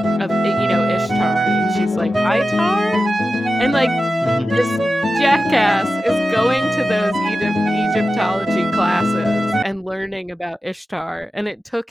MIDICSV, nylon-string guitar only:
0, 0, Header, 1, 2, 480
1, 0, Start_track
1, 0, Key_signature, 4, "major"
1, 0, Tempo, 527241
1, 991, Time_signature, 4, 2, 24, 8
1, 8763, End_track
2, 0, Start_track
2, 0, Title_t, "Nylon-string guitar"
2, 0, Program_c, 0, 24
2, 28, Note_on_c, 0, 52, 64
2, 31, Note_on_c, 0, 56, 53
2, 37, Note_on_c, 0, 66, 67
2, 38, Note_on_c, 0, 59, 55
2, 172, Note_off_c, 0, 56, 0
2, 173, Note_off_c, 0, 59, 0
2, 175, Note_off_c, 0, 66, 0
2, 263, Note_on_c, 0, 56, 48
2, 266, Note_on_c, 0, 59, 54
2, 270, Note_on_c, 0, 66, 61
2, 487, Note_off_c, 0, 52, 0
2, 515, Note_on_c, 0, 47, 66
2, 589, Note_off_c, 0, 56, 0
2, 591, Note_off_c, 0, 59, 0
2, 591, Note_off_c, 0, 66, 0
2, 638, Note_on_c, 0, 56, 60
2, 642, Note_on_c, 0, 59, 62
2, 645, Note_on_c, 0, 66, 68
2, 957, Note_off_c, 0, 56, 0
2, 957, Note_off_c, 0, 59, 0
2, 960, Note_off_c, 0, 66, 0
2, 969, Note_off_c, 0, 47, 0
2, 994, Note_on_c, 0, 47, 60
2, 994, Note_on_c, 0, 56, 51
2, 997, Note_on_c, 0, 63, 52
2, 1001, Note_on_c, 0, 66, 53
2, 1217, Note_off_c, 0, 56, 0
2, 1219, Note_off_c, 0, 63, 0
2, 1221, Note_off_c, 0, 66, 0
2, 1330, Note_on_c, 0, 56, 62
2, 1334, Note_on_c, 0, 63, 54
2, 1335, Note_on_c, 0, 66, 65
2, 1449, Note_off_c, 0, 47, 0
2, 1475, Note_on_c, 0, 54, 68
2, 1543, Note_off_c, 0, 56, 0
2, 1544, Note_off_c, 0, 63, 0
2, 1545, Note_off_c, 0, 66, 0
2, 1593, Note_on_c, 0, 56, 60
2, 1600, Note_on_c, 0, 63, 57
2, 1605, Note_on_c, 0, 66, 66
2, 1794, Note_off_c, 0, 56, 0
2, 1797, Note_off_c, 0, 63, 0
2, 1800, Note_off_c, 0, 66, 0
2, 1805, Note_on_c, 0, 56, 60
2, 1812, Note_on_c, 0, 63, 63
2, 1814, Note_on_c, 0, 66, 64
2, 1901, Note_off_c, 0, 56, 0
2, 1902, Note_off_c, 0, 63, 0
2, 1905, Note_off_c, 0, 66, 0
2, 1929, Note_off_c, 0, 54, 0
2, 1949, Note_on_c, 0, 47, 72
2, 1951, Note_on_c, 0, 56, 49
2, 1958, Note_on_c, 0, 63, 45
2, 1959, Note_on_c, 0, 66, 51
2, 2273, Note_off_c, 0, 56, 0
2, 2274, Note_off_c, 0, 63, 0
2, 2277, Note_off_c, 0, 66, 0
2, 2289, Note_on_c, 0, 56, 54
2, 2294, Note_on_c, 0, 63, 54
2, 2297, Note_on_c, 0, 66, 62
2, 2407, Note_off_c, 0, 47, 0
2, 2429, Note_on_c, 0, 54, 66
2, 2622, Note_off_c, 0, 56, 0
2, 2624, Note_off_c, 0, 63, 0
2, 2626, Note_off_c, 0, 66, 0
2, 2663, Note_on_c, 0, 56, 64
2, 2667, Note_on_c, 0, 63, 61
2, 2670, Note_on_c, 0, 66, 59
2, 2809, Note_off_c, 0, 56, 0
2, 2810, Note_off_c, 0, 63, 0
2, 2812, Note_off_c, 0, 66, 0
2, 2886, Note_off_c, 0, 54, 0
2, 2903, Note_on_c, 0, 45, 62
2, 2904, Note_on_c, 0, 57, 50
2, 2908, Note_on_c, 0, 59, 58
2, 2912, Note_on_c, 0, 64, 58
2, 2979, Note_off_c, 0, 57, 0
2, 2982, Note_off_c, 0, 59, 0
2, 2983, Note_off_c, 0, 64, 0
2, 3034, Note_on_c, 0, 57, 69
2, 3039, Note_on_c, 0, 59, 61
2, 3040, Note_on_c, 0, 64, 78
2, 3355, Note_off_c, 0, 57, 0
2, 3355, Note_off_c, 0, 59, 0
2, 3358, Note_off_c, 0, 64, 0
2, 3364, Note_off_c, 0, 45, 0
2, 3387, Note_on_c, 0, 52, 71
2, 3389, Note_on_c, 0, 57, 55
2, 3391, Note_on_c, 0, 59, 55
2, 3397, Note_on_c, 0, 64, 59
2, 3698, Note_off_c, 0, 57, 0
2, 3701, Note_off_c, 0, 59, 0
2, 3702, Note_off_c, 0, 64, 0
2, 3846, Note_off_c, 0, 52, 0
2, 3866, Note_on_c, 0, 45, 66
2, 3872, Note_on_c, 0, 59, 53
2, 3873, Note_on_c, 0, 57, 49
2, 3879, Note_on_c, 0, 64, 62
2, 4012, Note_off_c, 0, 57, 0
2, 4013, Note_off_c, 0, 59, 0
2, 4017, Note_off_c, 0, 64, 0
2, 4096, Note_on_c, 0, 57, 67
2, 4100, Note_on_c, 0, 59, 54
2, 4106, Note_on_c, 0, 64, 68
2, 4326, Note_off_c, 0, 45, 0
2, 4345, Note_on_c, 0, 52, 66
2, 4413, Note_off_c, 0, 57, 0
2, 4415, Note_off_c, 0, 59, 0
2, 4417, Note_off_c, 0, 64, 0
2, 4576, Note_on_c, 0, 57, 57
2, 4580, Note_on_c, 0, 59, 57
2, 4585, Note_on_c, 0, 64, 58
2, 4804, Note_off_c, 0, 52, 0
2, 4805, Note_off_c, 0, 57, 0
2, 4807, Note_off_c, 0, 59, 0
2, 4808, Note_off_c, 0, 64, 0
2, 4827, Note_on_c, 0, 47, 59
2, 4832, Note_on_c, 0, 54, 50
2, 4833, Note_on_c, 0, 61, 54
2, 4838, Note_on_c, 0, 63, 62
2, 4912, Note_off_c, 0, 54, 0
2, 4914, Note_off_c, 0, 61, 0
2, 4916, Note_off_c, 0, 63, 0
2, 4957, Note_on_c, 0, 54, 62
2, 4962, Note_on_c, 0, 61, 60
2, 4967, Note_on_c, 0, 63, 76
2, 5276, Note_off_c, 0, 54, 0
2, 5278, Note_off_c, 0, 61, 0
2, 5279, Note_off_c, 0, 63, 0
2, 5286, Note_off_c, 0, 47, 0
2, 5307, Note_on_c, 0, 54, 73
2, 5309, Note_off_c, 0, 54, 0
2, 5309, Note_on_c, 0, 54, 56
2, 5312, Note_on_c, 0, 61, 55
2, 5317, Note_on_c, 0, 63, 61
2, 5451, Note_off_c, 0, 54, 0
2, 5453, Note_off_c, 0, 61, 0
2, 5455, Note_off_c, 0, 63, 0
2, 5538, Note_on_c, 0, 54, 61
2, 5542, Note_on_c, 0, 61, 55
2, 5548, Note_on_c, 0, 63, 70
2, 5747, Note_off_c, 0, 54, 0
2, 5749, Note_off_c, 0, 61, 0
2, 5750, Note_off_c, 0, 63, 0
2, 5788, Note_on_c, 0, 47, 62
2, 5791, Note_on_c, 0, 54, 58
2, 5796, Note_on_c, 0, 61, 59
2, 5797, Note_on_c, 0, 63, 53
2, 5932, Note_off_c, 0, 54, 0
2, 5932, Note_off_c, 0, 61, 0
2, 5935, Note_off_c, 0, 63, 0
2, 6019, Note_on_c, 0, 54, 52
2, 6023, Note_on_c, 0, 61, 57
2, 6028, Note_on_c, 0, 63, 59
2, 6247, Note_off_c, 0, 47, 0
2, 6259, Note_off_c, 0, 54, 0
2, 6269, Note_on_c, 0, 54, 59
2, 6337, Note_off_c, 0, 61, 0
2, 6338, Note_off_c, 0, 63, 0
2, 6491, Note_off_c, 0, 54, 0
2, 6502, Note_on_c, 0, 54, 53
2, 6505, Note_on_c, 0, 61, 51
2, 6509, Note_on_c, 0, 63, 65
2, 6727, Note_off_c, 0, 54, 0
2, 6729, Note_off_c, 0, 61, 0
2, 6731, Note_off_c, 0, 63, 0
2, 6748, Note_on_c, 0, 52, 62
2, 6750, Note_on_c, 0, 56, 50
2, 6752, Note_on_c, 0, 59, 49
2, 6757, Note_on_c, 0, 63, 60
2, 6822, Note_off_c, 0, 56, 0
2, 6824, Note_off_c, 0, 59, 0
2, 6826, Note_off_c, 0, 63, 0
2, 6873, Note_on_c, 0, 56, 64
2, 6880, Note_on_c, 0, 59, 60
2, 6881, Note_on_c, 0, 63, 65
2, 7194, Note_off_c, 0, 56, 0
2, 7197, Note_off_c, 0, 59, 0
2, 7197, Note_off_c, 0, 63, 0
2, 7206, Note_off_c, 0, 52, 0
2, 7231, Note_on_c, 0, 47, 64
2, 7233, Note_on_c, 0, 56, 57
2, 7238, Note_on_c, 0, 59, 57
2, 7238, Note_on_c, 0, 63, 56
2, 7672, Note_off_c, 0, 56, 0
2, 7673, Note_off_c, 0, 59, 0
2, 7676, Note_off_c, 0, 63, 0
2, 7688, Note_off_c, 0, 47, 0
2, 7706, Note_on_c, 0, 52, 68
2, 7709, Note_on_c, 0, 56, 48
2, 7711, Note_on_c, 0, 59, 57
2, 7715, Note_on_c, 0, 63, 55
2, 7910, Note_off_c, 0, 56, 0
2, 7912, Note_off_c, 0, 59, 0
2, 7914, Note_off_c, 0, 63, 0
2, 7938, Note_on_c, 0, 56, 60
2, 7944, Note_on_c, 0, 59, 53
2, 7947, Note_on_c, 0, 63, 64
2, 8146, Note_off_c, 0, 56, 0
2, 8148, Note_off_c, 0, 59, 0
2, 8149, Note_off_c, 0, 63, 0
2, 8164, Note_off_c, 0, 52, 0
2, 8190, Note_on_c, 0, 47, 65
2, 8192, Note_on_c, 0, 56, 62
2, 8194, Note_on_c, 0, 59, 56
2, 8198, Note_on_c, 0, 63, 60
2, 8392, Note_off_c, 0, 56, 0
2, 8393, Note_off_c, 0, 59, 0
2, 8396, Note_off_c, 0, 63, 0
2, 8419, Note_on_c, 0, 56, 66
2, 8425, Note_on_c, 0, 59, 60
2, 8428, Note_on_c, 0, 63, 63
2, 8646, Note_off_c, 0, 47, 0
2, 8646, Note_off_c, 0, 56, 0
2, 8647, Note_off_c, 0, 59, 0
2, 8650, Note_off_c, 0, 63, 0
2, 8673, Note_on_c, 0, 45, 70
2, 8677, Note_on_c, 0, 61, 50
2, 8678, Note_on_c, 0, 57, 47
2, 8679, Note_on_c, 0, 64, 53
2, 8763, Note_off_c, 0, 45, 0
2, 8763, Note_off_c, 0, 57, 0
2, 8763, Note_off_c, 0, 61, 0
2, 8763, Note_off_c, 0, 64, 0
2, 8763, End_track
0, 0, End_of_file